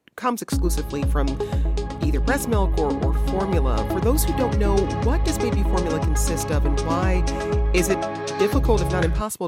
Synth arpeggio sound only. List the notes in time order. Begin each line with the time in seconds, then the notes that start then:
0.52 C#4
0.65 E4
0.77 G#4
1.02 C#4
1.27 E4
1.40 G#4
1.52 C#4
1.65 E4
1.77 G#4
1.90 C#4
2.02 E4
2.15 G#4
2.27 C#4
2.65 E4
2.77 G#4
2.90 C#4
3.02 E4
3.15 G#4
3.27 C#4
3.40 E4
3.52 G#4
3.77 C#4
3.90 E4
4.02 G#4
4.40 C#4
4.52 C#4
4.65 E4
4.77 G#4
5.02 C#4
5.27 E4
5.40 G#4
5.52 C#4
5.65 E4
5.77 G#4
5.90 C#4
6.02 E4
6.15 G#4
6.27 C#4
6.65 E4
6.77 G#4
6.90 C#4
7.02 E4
7.15 G#4
7.27 C#4
7.40 E4
7.52 G#4
7.77 E4
7.90 E5
8.02 E5
8.40 G#4
8.52 C#4
8.65 E4
8.77 G#4
9.02 C#4